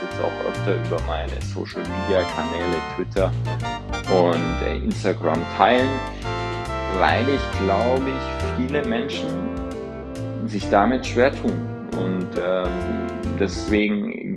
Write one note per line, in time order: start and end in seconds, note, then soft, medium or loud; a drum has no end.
0.00 1.28 A#3 medium
0.00 1.27 D4 loud
0.00 0.99 F4 medium
0.00 1.28 G4 medium
0.00 1.28 A#4 medium
0.00 1.28 D5 medium
0.00 1.28 G5 medium
0.11 0.53 G1 medium
0.11 kick soft
0.11 ride medium
0.54 0.97 A#1 loud
0.54 kick soft
0.54 hi-hat pedal medium
0.54 ride medium
0.83 snare medium
0.98 1.40 C2 loud
0.98 kick soft
0.98 ride medium
1.27 snare medium
1.41 1.68 G2 medium
1.41 kick soft
1.41 hi-hat pedal medium
1.41 ride medium
1.70 1.85 A#3 medium
1.70 1.85 E4 medium
1.70 1.85 G4 medium
1.70 muted upright bass stroke soft
1.70 ride medium
1.75 1.87 E4 medium
1.75 1.87 A#4 medium
1.75 1.87 D5 medium
1.75 1.87 G5 medium
1.85 2.28 F2 medium
1.85 2.15 C3 medium
1.85 2.14 D3 medium
1.85 2.14 A3 medium
1.85 2.15 F4 medium
1.85 2.15 C5 medium
1.85 2.15 D5 medium
1.85 2.15 A5 loud
1.85 kick soft
1.85 ride medium
2.15 2.30 D3 medium
2.15 2.30 A3 loud
2.15 2.30 C4 medium
2.15 2.30 A4 medium
2.15 2.30 D5 medium
2.15 2.31 F5 medium
2.15 2.30 C6 loud
2.29 2.72 E2 loud
2.29 2.59 A#3 medium
2.29 2.59 G4 medium
2.29 2.59 C5 medium
2.29 2.59 E5 medium
2.29 2.58 A#5 loud
2.29 kick soft
2.29 hi-hat pedal medium
2.29 ride medium
2.43 snare soft
2.58 2.99 F#3 medium
2.58 2.98 A3 medium
2.58 2.99 C4 medium
2.58 2.99 A4 medium
2.58 2.99 D#5 medium
2.58 3.00 F#5 medium
2.58 3.00 C6 loud
2.58 snare medium
2.72 2.88 D2 loud
2.72 kick soft
2.72 ride medium
2.88 3.02 C2 medium
3.03 3.16 A1 medium
3.16 3.59 A#1 loud
3.16 kick soft
3.16 hi-hat pedal medium
3.16 ride medium
3.31 snare soft
3.45 3.53 C3 medium
3.45 3.53 F#3 medium
3.45 3.53 A3 medium
3.45 3.54 F#4 medium
3.45 3.53 C5 medium
3.45 3.53 D#5 medium
3.45 3.53 A5 medium
3.45 snare medium
3.45 ride medium
3.60 4.02 G1 loud
3.60 3.74 D3 medium
3.60 3.74 F3 medium
3.60 3.74 A#3 medium
3.60 3.75 D5 medium
3.60 3.75 F5 medium
3.60 3.76 A#5 loud
3.60 kick soft
3.60 ride medium
3.64 3.76 G4 medium
3.89 3.96 F3 medium
3.89 3.96 A#3 medium
3.89 3.96 D4 loud
3.89 3.97 A#4 medium
3.89 3.98 F5 medium
3.89 3.98 G5 loud
3.89 3.98 D6 loud
3.89 kick medium
4.04 4.46 A#1 loud
4.04 4.18 C4 medium
4.04 4.19 A4 medium
4.04 4.19 D5 medium
4.04 4.19 F5 medium
4.04 4.19 C6 loud
4.04 kick soft
4.04 hi-hat pedal medium
4.04 ride medium
4.33 4.74 G3 medium
4.33 4.74 A#3 medium
4.33 4.74 D4 medium
4.33 4.75 A#4 medium
4.33 4.75 E5 medium
4.33 4.75 G5 medium
4.33 4.75 D6 loud
4.33 snare loud
4.33 ride medium
4.48 4.90 C2 loud
4.91 5.34 A1 loud
4.91 kick soft
4.91 hi-hat pedal medium
4.91 ride medium
5.22 5.35 G3 medium
5.22 5.35 A#3 medium
5.22 5.35 D4 medium
5.22 5.35 E4 medium
5.22 5.35 G4 medium
5.22 5.35 A#4 medium
5.22 5.35 E5 medium
5.35 5.77 F1 loud
5.35 5.65 A3 medium
5.35 5.64 C4 medium
5.35 5.65 C4 medium
5.35 5.64 F4 medium
5.35 5.64 G4 medium
5.35 5.64 A4 medium
5.35 5.65 F5 loud
5.35 kick soft
5.35 ride medium
5.65 6.08 C3 loud
5.65 6.08 E3 loud
5.65 6.08 A3 loud
5.65 6.09 G4 loud
5.65 6.09 C5 loud
5.65 6.09 E5 medium
5.65 6.09 A5 loud
5.78 6.21 G1 loud
5.78 kick soft
5.78 hi-hat pedal medium
5.78 ride medium
6.07 ride medium
6.22 6.65 A1 loud
6.22 6.63 A3 medium
6.22 6.63 C4 medium
6.22 6.64 C4 loud
6.22 6.63 F4 medium
6.22 6.64 G4 medium
6.22 6.64 A4 loud
6.22 6.64 F5 loud
6.22 kick soft
6.22 ride medium
6.37 snare soft
6.51 snare medium
6.65 7.08 C2 loud
6.65 7.09 A3 medium
6.65 7.09 C4 medium
6.65 7.10 C4 medium
6.65 7.09 E4 medium
6.65 7.11 G4 medium
6.65 7.11 A4 medium
6.65 7.11 E5 loud
6.65 kick soft
6.65 hi-hat pedal medium
6.65 ride medium
6.94 ride medium
7.08 7.52 G2 medium
7.08 7.52 A#3 loud
7.08 7.53 D4 loud
7.08 7.54 F4 loud
7.08 7.54 G4 loud
7.08 7.52 A#4 loud
7.08 7.54 D5 loud
7.08 7.54 G5 loud
7.08 kick soft
7.08 ride medium
7.38 kick medium
7.53 7.96 F2 loud
7.53 7.96 A#3 medium
7.53 7.97 D4 medium
7.53 7.97 F4 medium
7.53 7.97 G4 medium
7.53 7.97 A#4 medium
7.53 7.97 F5 loud
7.53 kick soft
7.53 hi-hat pedal medium
7.53 ride medium
7.81 ride medium
7.96 8.39 C2 loud
7.96 8.66 G3 medium
7.96 8.66 A#3 medium
7.96 8.66 D4 medium
7.96 8.66 E4 medium
7.96 8.66 G4 medium
7.96 8.66 A#4 medium
7.96 8.67 E5 medium
7.96 kick soft
7.96 ride medium
8.40 8.83 E2 loud
8.40 8.55 A#2 medium
8.40 8.55 D3 medium
8.40 8.55 E3 medium
8.40 8.55 G3 medium
8.40 kick soft
8.40 hi-hat pedal medium
8.40 ride medium
8.69 9.11 C3 medium
8.69 9.11 E3 medium
8.69 9.11 G3 medium
8.69 9.11 A3 loud
8.69 ride medium
8.84 9.27 F2 medium
8.84 kick soft
8.84 ride medium
9.13 9.71 E3 loud
9.13 9.71 G3 medium
9.13 9.71 A3 loud
9.13 9.72 C4 loud
9.13 snare medium
9.13 ride medium
9.28 9.71 E2 medium
9.28 9.55 G3 medium
9.28 9.55 A3 medium
9.28 9.55 C4 medium
9.28 9.55 E4 medium
9.28 9.55 F4 medium
9.28 hi-hat pedal medium
9.57 kick medium
9.57 ride soft
9.71 10.15 C2 medium
9.71 10.01 C3 medium
9.71 10.01 E3 medium
9.71 10.00 G3 medium
9.71 10.01 A3 medium
9.71 kick soft
9.71 ride medium
10.02 10.46 E3 medium
10.02 10.45 G3 medium
10.02 10.46 A3 medium
10.02 10.46 C4 medium
10.15 10.59 A1 medium
10.15 kick soft
10.15 hi-hat pedal medium
10.15 ride medium
10.60 11.03 E1 medium
10.60 10.87 E3 medium
10.60 10.87 G3 medium
10.60 10.87 A#3 medium
10.60 10.87 D4 medium
10.60 kick soft
10.60 ride medium
10.89 11.03 D3 medium
10.89 11.04 F#3 medium
10.89 11.04 A3 medium
10.89 11.04 C4 medium
11.04 11.47 G1 medium
11.04 11.48 D3 medium
11.04 11.90 E3 medium
11.04 11.90 G3 medium
11.04 11.90 A#3 medium
11.04 kick soft
11.04 hi-hat pedal medium
11.04 ride medium
11.19 snare soft
11.33 snare soft
11.33 ride soft
11.48 11.75 A1 medium
11.48 kick soft
11.48 ride medium
11.91 12.07 A#1 medium
11.91 12.32 C#3 medium
11.91 12.33 E3 medium
11.91 12.32 G3 medium
11.91 12.18 G3 medium
11.91 12.32 A#3 medium
11.91 12.18 A#3 medium
11.91 12.18 C#4 medium
11.91 12.18 E4 medium
11.91 12.19 A4 medium
11.91 kick soft
11.91 hi-hat pedal medium
11.91 ride medium
12.07 12.21 A1 medium
12.21 12.35 G1 medium
12.21 ride soft
12.35 12.78 D2 medium
12.35 12.48 E3 medium
12.35 12.48 F3 medium
12.35 12.48 A3 medium
12.35 12.48 C4 loud
12.35 kick soft
12.35 ride medium
12.64 13.19 A3 medium
12.64 13.19 C4 medium
12.64 13.19 E4 loud
12.64 13.20 F4 loud
12.64 kick medium
12.64 crash medium
12.79 13.22 E2 medium
12.79 hi-hat pedal medium
13.08 ride soft
13.23 13.66 F2 medium
13.23 13.53 E3 medium
13.23 13.53 F3 medium
13.23 13.53 A3 medium
13.23 13.53 C4 loud
13.23 kick soft
13.23 snare soft
13.23 ride medium
13.53 13.79 F3 medium
13.53 13.79 A3 medium
13.53 13.79 C4 medium
13.53 13.79 E4 medium
13.53 kick medium
13.68 13.79 E2 loud
13.68 13.79 F3 medium
13.68 13.79 C4 soft
13.68 13.79 D4 soft
13.68 13.79 E4 soft
13.68 13.79 A4 medium
13.68 kick soft
13.68 hi-hat pedal medium
13.68 ride medium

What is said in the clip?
jetzt auch öfter über meine Social Media Kanäle, Twitter und äh, Instagram teilen, weil ich glaube, ich viele Menschen sich damit schwer tun. Und ähm, deswegen